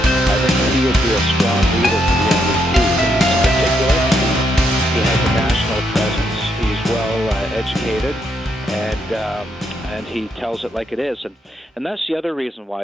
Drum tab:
CC |x-x-x-x-x-x-x-x-|x-x-x-x-x-x-x-x-|x-x-x-x-x-x-----|x---------------|
HH |----------------|----------------|----------------|----o---o---o---|
SD |--o-o-------o---|---oo-------o---|--o-o-------o---|----o--o----o---|
T1 |----------------|----------------|-------------o--|----------------|
T2 |----------------|----------------|--------------o-|----------------|
FT |----------------|----------------|---------------o|----------------|
BD |o-o-----o-----o-|--o-----o-----o-|--o-----o-------|o-----o---o-----|

CC |----------------|----------------|----------------|
HH |o---o---o---o---|o---o---o---o---|o---o---o---o---|
SD |---oo-------o---|----o--o----o---|---oo-------o-o-|
T1 |----------------|----------------|----------------|
T2 |----------------|----------------|----------------|
FT |----------------|----------------|---------------o|
BD |o-----o---o---o-|------o---o---o-|------o---o-----|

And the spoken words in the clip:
I think he would be a strong leader for the NDP. He's articulate. He he has a national presence. He's well uh, educated, and um, and he tells it like it is. And and that's the other reason why